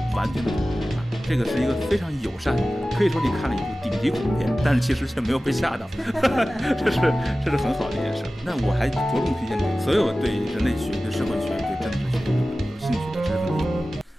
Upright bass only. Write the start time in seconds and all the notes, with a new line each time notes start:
Already playing: A#1
0.24 F#1
0.58 G#1
0.90 A#1
1.24 B1
1.45 muted upright bass stroke
1.57 D#2
1.91 F2
2.13 muted upright bass stroke
2.25 F#2
2.36 D#2
2.47 B1
2.58 G#2
2.91 A#2
3.25 F2
3.46 muted upright bass stroke
3.58 F#2
3.91 A1
4.24 A#1
4.58 B1
4.91 D2
5.25 E2
5.36 D2
5.48 B1
5.58 F#2
5.92 G#2
6.26 F#2
6.59 D2
6.93 B1
7.26 C#2
7.58 F#1
7.92 G#1
8.25 A1
8.47 muted upright bass stroke
8.58 B1
8.92 C#2
9.25 E2
9.59 F#2
9.92 G#2
10.26 A2
10.47 muted upright bass stroke
10.59 D2
10.92 F#2
11.26 E2
11.59 D#2
11.93 C#2
12.04 B1
12.15 G1
12.26 B1
12.47 muted upright bass stroke
12.59 G#2
12.92 F2
13.26 F#2
13.59 D#2
13.93 C#2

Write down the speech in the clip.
完全不不可怕。这个是一个非常友善的，可以说你看了一部顶级恐怖片，但是其实却没有被吓到，这是这是很好的一件事儿。那我还着重推荐给所有对人类学、对社会学、对政治学有有兴趣的知识分子影迷。